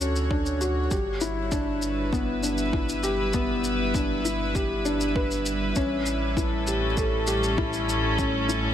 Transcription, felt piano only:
Already playing: C#4 D4 F#4 A4
0.31 D4
0.61 F#4
0.91 G4
1.21 E4
1.52 D4
2.13 B3
2.43 D4
2.73 E4
3.03 G4
3.34 B3
3.95 D4
4.25 E4
4.55 G4
4.85 D4
5.16 B4
5.76 C#4
6.37 E4
6.67 G4
6.97 A4
7.27 G4
7.58 E4
8.18 C#4
8.49 E4

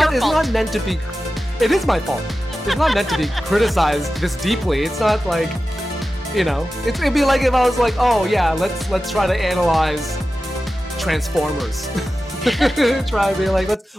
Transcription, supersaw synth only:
0.09 E4 A4 D5
0.32 E4 A4 C5
0.44 E4 A4 C5
0.67 E4 A4 D5
0.78 E4 A4 B4
0.90 F4 A4 C5
1.25 F4 A4 C5
1.37 F4 A4 F5
1.60 F4 A4 C5
1.71 F4 A4 D5
1.83 F4 A4 F5
1.95 F4 A4 D5
2.18 F4 A4 C5
2.30 F4 A4 C5
2.53 F4 A4 D5
2.65 F4 A4 C5
2.76 E4 G4 C5
3.11 E4 G4 C5
3.23 E4 G4 E5
3.46 E4 G4 C5
3.57 E4 G4 D5
3.69 E4 G4 E5
3.81 E4 G4 D5
4.04 E4 G4 C5
4.16 E4 G4 C5
4.39 E4 G4 D5
4.50 E4 G4 A4
4.62 F4 A4 D5
4.97 F4 A4 D5
5.09 F4 A4 F5
5.32 F4 A4 D5
5.44 F4 A4 E5
5.55 F4 A4 F5
5.67 F4 A4 E5
5.90 F4 A4 D5
6.02 F4 A4 D5
6.25 F4 A4 E5
6.37 F4 A4 C5
6.48 E4 A4 C5
6.83 E4 A4 C5
6.95 E4 A4 E5
7.18 E4 A4 C5
7.30 E4 A4 D5
7.41 E4 A4 E5
7.53 E4 A4 D5
7.76 E4 A4 C5
7.88 E4 A4 C5
8.11 E4 A4 D5
8.23 E4 A4 B4
8.34 F4 A4 C5
8.69 F4 A4 C5
8.81 F4 A4 F5
9.04 F4 A4 C5
9.16 F4 A4 D5
9.27 F4 A4 F5
9.39 F4 A4 D5
9.62 F4 A4 C5
9.74 F4 A4 C5
9.97 F4 A4 D5
10.09 F4 A4 C5
10.20 E4 G4 C5
10.55 E4 G4 C5
10.67 E4 G4 E5
10.90 E4 G4 C5
11.02 E4 G4 D5
11.13 E4 G4 E5
11.25 E4 G4 D5
11.48 E4 G4 C5
11.60 E4 G4 C5
11.83 E4 G4 D5
11.95 E4 G4 A4
12.06 F4 A4 D5
12.41 F4 A4 D5
12.53 F4 A4 F5
12.76 F4 A4 D5
12.88 F4 A4 E5
12.99 F4 A4 F5
13.11 F4 A4 E5
13.34 F4 A4 D5
13.46 F4 A4 D5
13.69 F4 A4 E5

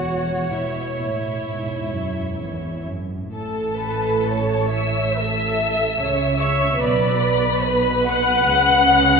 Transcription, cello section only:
Already playing: E2
0.57 B2
1.02 A2
1.48 G#2
1.95 F#2
2.41 E2
2.88 F#2
3.34 A2
5.99 C#3
6.80 B2
8.49 C#3

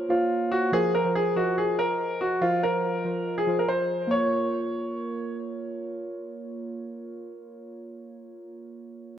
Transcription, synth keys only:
Already playing: A#3 F4 C5 C#5
0.09 A#3 F4 C5 C#5
0.72 F3 F4 A#4 C5
1.04 F3 F4 A#4 C5
1.35 F3 F4 A#4 D#5
2.41 F3 F4 A#4 C5
3.05 F3 F4 A#4 C5
3.47 F3 F4 A#4 C5
4.07 A#3 F4
4.12 A#4 C#5

